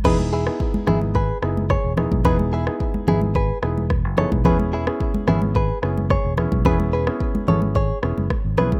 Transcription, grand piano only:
X:1
M:4/4
L:1/16
Q:1/4=109
K:E
V:1 name="Grand piano"
[B,DEG]3 [B,DEG]3 [B,DEG]2 z2 [B,DEG]2 z2 [B,DEG]2 | [B,DEG]3 [B,DEG]3 [B,DEG]2 z2 [B,DEG]2 z2 [B,DEG]2 | [B,CEG]3 [B,CEG]3 [B,CEG]2 z2 [B,CEG]2 z2 [B,CEG]2 | [B,CEG]3 [B,CEG]3 [B,CEG]2 z2 [B,CEG]2 z2 [B,CEG]2 |]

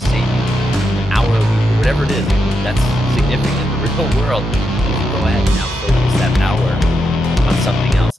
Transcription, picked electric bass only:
X:1
M:4/4
L:1/16
Q:"Swing" 1/4=89
K:Bm
V:1 name="Picked electric bass" clef=bass
B,,,,4 G,,,2 B,,,, A,,,3 D,,,2 B,,,, G,,,3 | B,,,,2 C,,,6 A,,,2 G,,,2 B,,,,2 G,,,2 | z2 B,,,,3 G,,, B,,,, B,,,, E,,,3 B,,,,3 A,,,2 |]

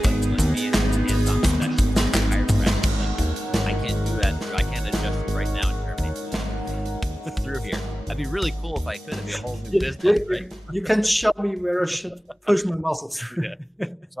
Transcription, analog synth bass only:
X:1
M:4/4
L:1/8
Q:1/4=86
K:F#mix
V:1 name="Analog synth bass" clef=bass
G,,, D,, G,,, G,,, D,, G,,, G,,, G,,, | G,,, D,, G,,, G,,, D,, G,,, G,,, G,,, | G,,, D,, G,,, G,,, D,, G,,, G,,, G,,, | G,,, D,, G,,, G,,, D,, G,,, G,,, G,,, |
G,,, D,, G,,, G,,, D,, G,,, G,,, G,,, |]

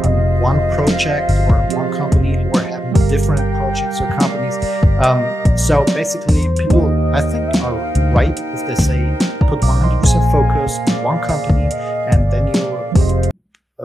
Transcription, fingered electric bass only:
X:1
M:4/4
L:1/16
Q:1/4=72
K:Bbmix
V:1 name="Fingered electric bass" clef=bass
F,,,6 G,,,2 z2 F,,,2 z2 G,,,2- | G,,,3 z4 G,,, z2 B,,,2 z2 =E,,2 | E,,6 D,,2 z2 D,,2 z2 =B,,,2 | B,,,3 z4 D,, z2 G,,,2 z2 F,,,2 |]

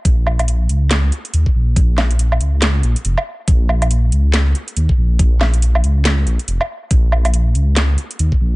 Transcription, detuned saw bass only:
X:1
M:4/4
L:1/8
Q:"Swing 16ths" 1/4=140
K:Bbm
V:1 name="Detuned saw bass" clef=bass
B,,,3 D,,2 z E,, B,,, | B,,,3 D,,2 B,,, F,,, z | B,,,3 D,,2 z E,, B,,, | B,,,3 D,,2 B,,, F,,, z |
B,,,3 D,,2 z E,, B,,, |]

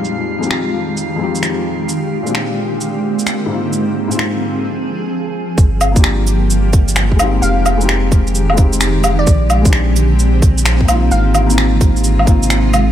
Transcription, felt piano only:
X:1
M:4/4
L:1/16
Q:"Swing 16ths" 1/4=130
K:Gphr
V:1 name="Felt piano"
[F,,A,CEG]3 [F,,A,CEG]6- [F,,A,CEG] [F,,A,CEG]6 | z3 [B,,A,CDFG]8- [B,,A,CDFG]3 [A,,B,CEF]2- | [A,,B,CEF]3 [A,,B,CEF]4- [A,,B,CEF] z8 | z3 [B,DFG]8- [B,DFG]3 [A,CEG]2- |
[A,CEG]3 [A,CEG]6- [A,CEG] [A,CEG]6 | z3 [A,CDG]8- [A,CDG]3 [B,CEF]2- | [B,CEF]3 [B,CEF]6- [B,CEF] [B,CEF]4 z2 |]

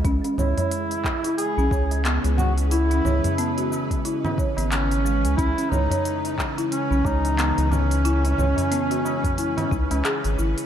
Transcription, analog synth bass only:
X:1
M:4/4
L:1/16
Q:"Swing 16ths" 1/4=90
K:C#m
V:1 name="Analog synth bass" clef=bass
C,, z C,, z6 B,,, C,,3 C,,3- | C,,2 C,, z8 G,,,4 C,, | C,, z C,, z6 B,,, C,,3 C,,3- | C,,2 C,, z6 z C,, C,, z G,,, G,,, z |]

